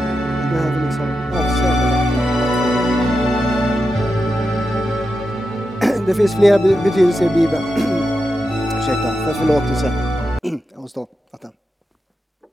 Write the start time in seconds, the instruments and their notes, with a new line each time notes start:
Already playing: double bass section C#2, cello section C#3, viola section F#3 A3, french horn section A3, harp A3 C#4 A4, violin section F#4 A4 A5, clarinet A4, flute C#5, cor anglais F#5
0.05 harp F#4
0.46 harp C#4
0.89 harp A3
1.32 double bass section B1, cello section B2, harp B2, viola section F#3 D4, french horn section D4, violin section F#4 A4 D6, clarinet A4, flute F#5, cor anglais F#5
1.75 harp F#4
2.17 harp A3, french horn section B3, clarinet A4, flute D5, cor anglais F#5, violin section B5
2.60 harp B3
3.04 harp A3, french horn section A3, clarinet A4, flute D5, cor anglais F#5, violin section A5
3.50 harp F#3
3.93 double bass section A1, cello section A2, harp A2, timpani A2, french horn section G3, viola section A3, violin section G4 G5, clarinet A4, flute C#5, cor anglais E5
4.40 harp A4
4.86 harp A3, viola section C#4
5.32 harp B3, viola section B3
5.78 harp A3, viola section A3
6.23 harp E3, viola section C#4, french horn section E4, flute G5, violin section E6
6.67 double bass section A1, cello section A2, harp A2, timpani A2, viola section F#3 D4, violin section C#4 A4 D6, french horn section D4, clarinet A4, cor anglais F#5, flute F#5
6.92 viola section A3 C#4, violin section F#4 C#5
7.13 viola section F#3 D4, violin section C#4 A4 C#6, french horn section C#4, flute E5
7.36 viola section A3 C#4, violin section F#4 C#5
7.58 double bass section A1, cello section A2, viola section F#3 D4, harp A3, violin section C#4 A4
7.81 viola section A3 C#4, violin section F#4 C#5
8.03 viola section F#3 D4, harp B3, violin section C#4 A4
8.25 viola section A3 C#4, violin section F#4 C#5
8.46 double bass section A1, cello section A2, viola section F#3 D4, harp A3, violin section C#4 A4 E6, french horn section E4, flute G5
8.69 viola section A3 C#4, violin section F#4 C#5
8.89 harp F#3, viola section F#3 D4, violin section C#4 A4
9.12 viola section A3 C#4, violin section F#4 C#5
9.34 double bass section B1, harp B2, cello section B2, viola section A3 B3, violin section D4 A4 D6, french horn section D4, flute F#5
9.56 viola section F#3 A3, violin section F#4 B4
9.77 viola section A3 B3, violin section D4 A4, harp F#4
9.98 viola section F#3 A3, violin section F#4 B4
10.18 double bass section B1, cello section B2, harp A3, french horn section A3, viola section A3 B3, violin section D4 A4 A5, flute D5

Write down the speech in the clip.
Jag behöver liksom avsäga mig rätten att få ge igen. Det finns flera betydelser i Bibeln Ursäkta, för förlåtelse. Jag måste ta vatten.